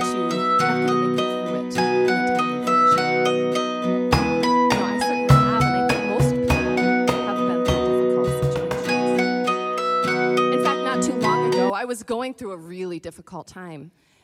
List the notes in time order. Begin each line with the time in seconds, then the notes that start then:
0.00 F#3 B3 D#4 B4 D#5
0.29 F#3 B3 D#4 B4 E5
0.58 B2 D#3 F#3 B3 D#4 B4 F#5
0.88 D#5
1.16 F#3 B3 D#4 B4 D#5
1.46 F#3 B3 D#4 B4
1.75 B2 D#3 F#3 B3 D#4 B4 G#5
2.05 F#3 B3 D#4 B4 F#5
2.35 F#3 B3 D#4 B4 D#5
2.63 F#3 B3 D#4 B4
2.67 E5
2.91 B2 D#3 F#3 B3 D#4 B4
2.98 F#5
3.25 D#5
3.51 F#3 B3 D#4 B4 D#5
3.82 F#3 B3 D#4 B4
4.11 E3 G#3 B3 E4 B4 G#5, cajon bass, cajon slap
4.40 B3 E4 B4 B5, cajon slap
4.70 G#3 B3 E4 B4 A#5, cajon slap
5.00 B3 E4 B4 G#5
5.17 cajon slap
5.29 E3 G#3 B3 E4 B4 E5, cajon bass
5.45 cajon slap
5.60 F#5, cajon bass
5.89 G#3 B3 E4 B4 G#5, cajon slap
6.19 B3 E4 B4, cajon bass
6.48 B2 D#3 F#3 B3 D#4 B4 G#5, cajon bass, cajon slap
6.77 F#3 B3 D#4 B4 F#5, cajon slap
7.08 F#3 B3 D#4 B4 D#5, cajon slap
7.36 F#3 B3 D#4 B4, cajon slap
7.65 B2 D#3 F#3 B3 D#4 B4 D#5, cajon bass, cajon slap
7.83 cajon slap
8.24 F#3 B3 D#4 B4, cajon bass
8.42 cajon bass
8.56 cajon slap
8.71 cajon slap
8.84 B2 D#3 F#3 B3 D#4 B4
8.89 G#5
9.15 F#3 B3 D#4 B4 F#5
9.44 F#3 B3 D#4 B4 D#5
9.78 E5
10.03 B2 D#3 F#3 B3 D#4 B4
10.08 F#5
10.37 D#5
10.63 F#3 B3 D#4 B4 D#5
10.91 F#3 B3 D#4 B4
11.21 B2 D#3 F#3 B3 D#4 B4 B5
11.52 F#3 B3 D#4 B4 A#5